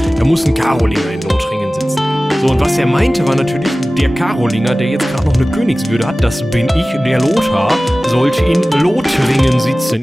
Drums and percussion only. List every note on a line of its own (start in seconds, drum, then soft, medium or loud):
0.04 kick medium
0.04 closed hi-hat soft
0.08 closed hi-hat soft
0.12 closed hi-hat soft
0.16 kick medium
0.16 closed hi-hat soft
0.21 closed hi-hat soft
0.25 closed hi-hat soft
0.46 kick medium
0.46 closed hi-hat medium
0.63 closed hi-hat medium
0.80 kick loud
0.96 snare loud
1.22 closed hi-hat medium
1.30 kick loud
1.30 closed hi-hat medium
1.81 closed hi-hat medium
1.98 closed hi-hat medium
2.31 snare loud
2.48 kick soft
2.48 closed hi-hat medium
2.54 kick medium
2.59 kick medium
2.65 closed hi-hat medium
2.99 kick medium
3.15 closed hi-hat medium
3.27 closed hi-hat medium
3.32 closed hi-hat medium
3.38 closed hi-hat soft
3.66 snare loud
3.83 closed hi-hat medium
4.00 kick loud
4.00 closed hi-hat medium
4.50 closed hi-hat medium
4.67 closed hi-hat medium
5.01 snare loud
5.18 kick medium
5.18 closed hi-hat medium
5.22 kick medium
5.26 kick medium
5.30 kick soft
5.35 kick medium
5.35 closed hi-hat medium
5.39 kick soft
5.43 kick soft
5.47 kick soft
5.85 closed hi-hat medium
6.02 closed hi-hat medium
6.19 kick loud
6.52 closed hi-hat medium
6.69 kick loud
6.69 closed hi-hat medium
7.20 closed hi-hat medium
7.23 closed hi-hat medium
7.26 closed hi-hat soft
7.28 closed hi-hat soft
7.31 closed hi-hat soft
7.34 closed hi-hat soft
7.37 closed hi-hat medium
7.70 snare loud
7.87 kick medium
7.87 closed hi-hat medium
8.04 closed hi-hat medium
8.38 kick medium
8.55 closed hi-hat medium
8.63 closed hi-hat medium
8.72 closed hi-hat medium
8.80 closed hi-hat soft
9.05 snare loud
9.14 snare medium
9.22 snare medium
9.22 closed hi-hat soft
9.26 closed hi-hat soft
9.31 snare medium
9.31 closed hi-hat soft
9.35 closed hi-hat soft
9.39 kick loud
9.39 closed hi-hat medium
9.43 closed hi-hat soft
9.47 closed hi-hat medium
9.52 closed hi-hat medium
9.90 closed hi-hat medium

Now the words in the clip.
Da muss ein Karolinger in Lothringen sitzen. So, und was er meinte, war natürlich, der Karolinger, der jetzt gerade noch eine Königswürde hat, das bin ich, der Lothar, sollte in Lothringen sitzen.